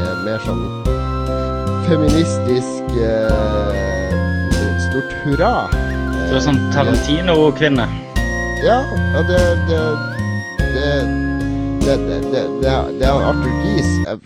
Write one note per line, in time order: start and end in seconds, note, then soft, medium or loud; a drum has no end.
0.00 0.45 G#2 medium
0.00 0.44 A#2 medium
0.00 0.80 C#4 medium
0.00 0.83 F4 medium
0.00 0.86 F4 medium
0.00 0.94 F4 medium
0.00 0.84 A#4 medium
0.00 0.86 A#4 medium
0.00 0.83 C#5 medium
0.00 0.84 A#5 medium
0.00 0.45 F6 medium
0.04 0.94 C#4 medium
0.04 ride soft
0.44 0.64 A#1 medium
0.44 0.85 A#2 medium
0.44 0.51 F6 medium
0.44 ride medium
0.50 0.87 D#6 medium
0.84 1.63 C2 loud
0.84 3.25 C3 medium
0.84 3.29 G3 medium
0.84 3.27 G4 medium
0.84 2.47 G4 medium
0.84 3.27 C5 medium
0.84 1.67 C5 medium
0.84 3.27 E5 medium
0.84 3.26 C6 medium
0.84 2.48 E6 medium
0.84 kick medium
0.84 ride medium
1.26 2.08 C4 medium
1.26 3.25 E4 medium
1.26 ride soft
1.66 2.05 G2 medium
1.66 2.09 C5 medium
1.66 ride soft
2.08 2.47 G2 medium
2.08 2.49 C4 medium
2.08 3.33 C4 medium
2.08 3.38 E4 medium
2.08 3.31 C5 medium
2.08 kick medium
2.08 snare medium
2.08 ride medium
2.48 3.70 C4 medium
2.48 3.25 G4 medium
2.48 ride soft
2.87 3.07 C2 medium
2.87 ride soft
3.23 5.69 A#4 medium
3.23 3.34 F6 medium
3.28 4.07 C#2 medium
3.28 5.68 C#3 medium
3.28 5.72 A#3 medium
3.28 4.90 F4 medium
3.28 4.11 C5 medium
3.28 6.90 F5 medium
3.28 6.90 C6 medium
3.28 kick medium
3.28 ride medium
3.34 3.39 F6 medium
3.38 3.73 D#6 medium
3.70 5.68 C#4 medium
3.70 4.51 C#4 medium
3.70 4.14 A#6 medium
3.70 ride soft
4.10 4.49 F2 medium
4.10 4.53 C5 medium
4.10 4.54 G#6 medium
4.10 ride soft
4.51 4.90 F2 medium
4.51 8.01 C4 medium
4.51 4.92 C#4 medium
4.51 5.73 F4 medium
4.51 8.03 C5 medium
4.51 5.31 G6 medium
4.51 kick medium
4.51 snare loud
4.51 ride medium
4.91 5.73 F4 medium
4.91 ride soft
5.31 5.51 B1 medium
5.31 5.75 F6 medium
5.31 ride soft
5.72 6.50 C2 loud
5.72 6.90 C3 medium
5.72 6.14 G3 medium
5.72 6.54 F4 medium
5.72 6.13 F4 medium
5.72 6.94 G4 medium
5.72 10.56 C5 medium
5.72 5.92 G6 medium
5.72 kick medium
5.72 ride medium
5.91 6.09 G6 medium
5.91 5.95 A#6 medium
6.08 6.12 F6 medium
6.08 7.36 G6 medium
6.13 6.93 G3 medium
6.13 6.95 F4 medium
6.13 ride soft
6.53 6.93 G2 medium
6.53 7.03 F4 medium
6.53 ride medium
6.94 7.33 C2 medium
6.94 8.12 C3 medium
6.94 7.33 G3 medium
6.94 8.16 G4 medium
6.94 8.12 G4 medium
6.94 8.15 E5 medium
6.94 8.15 C6 medium
6.94 kick medium
6.94 snare medium
6.94 ride medium
7.35 8.16 G3 medium
7.35 8.12 E4 medium
7.35 ride medium
7.75 7.95 A1 medium
7.75 ride medium
8.16 8.93 A#1 medium
8.16 9.77 A#2 medium
8.16 8.56 F3 medium
8.16 8.96 C#4 medium
8.16 14.05 F4 medium
8.16 10.60 F4 medium
8.16 12.99 C#5 medium
8.16 10.57 A#5 medium
8.16 8.57 A#6 loud
8.16 kick medium
8.16 ride medium
8.56 9.36 F3 medium
8.56 8.62 A#6 medium
8.56 ride soft
8.61 8.98 G#6 medium
8.96 9.35 F2 medium
8.96 9.37 C#4 medium
8.96 9.78 G6 medium
8.96 ride soft
9.37 9.76 F2 medium
9.37 9.79 G#2 medium
9.37 9.78 F3 medium
9.37 10.57 C#4 medium
9.37 kick medium
9.37 snare medium
9.37 ride medium
9.77 10.19 A#2 medium
9.77 10.58 F3 medium
9.77 10.19 F6 medium
9.77 ride soft
10.17 10.38 G#2 medium
10.17 10.57 A#6 loud
10.17 ride medium
10.58 11.37 C#2 medium
10.58 12.98 C#3 medium
10.58 10.99 F3 medium
10.58 11.39 C#4 medium
10.58 12.22 F4 medium
10.58 13.00 G#4 medium
10.58 13.00 G#5 medium
10.58 11.46 G#6 medium
10.58 kick medium
10.58 ride medium
10.99 11.81 F3 medium
10.99 12.98 C#4 medium
10.99 ride soft
11.40 11.79 G#1 medium
11.40 11.81 C#4 medium
11.40 ride soft
11.81 12.20 G#1 medium
11.81 12.22 F3 medium
11.81 13.03 G#3 medium
11.81 13.12 G#3 medium
11.81 13.03 C#4 medium
11.81 kick medium
11.81 snare medium
11.81 ride medium
12.22 13.03 F3 medium
12.22 13.05 F4 medium
12.22 ride soft
12.62 12.81 C#2 medium
12.62 ride medium
13.02 13.80 D2 loud
13.02 14.05 D3 medium
13.02 13.42 F3 medium
13.02 14.05 F3 medium
13.02 14.05 A#3 medium
13.02 13.83 D4 medium
13.02 13.42 D4 medium
13.02 14.05 F4 medium
13.02 14.05 A#4 medium
13.02 14.05 D5 medium
13.02 14.05 A#5 medium
13.02 13.11 F6 medium
13.02 kick medium
13.02 ride medium
13.10 13.21 D#6 medium
13.19 13.25 G6 medium
13.24 13.47 F6 loud
13.43 14.05 F3 medium
13.43 14.05 D4 medium
13.43 14.05 A#6 loud
13.43 ride soft
13.83 14.05 F2 medium
13.83 14.05 D4 medium
13.83 ride soft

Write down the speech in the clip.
er mer sånn feministisk eh, stort hurra. Eh, så sånn Tarantino-kvinne? Ja, det, det, det er Arthur Gies eh,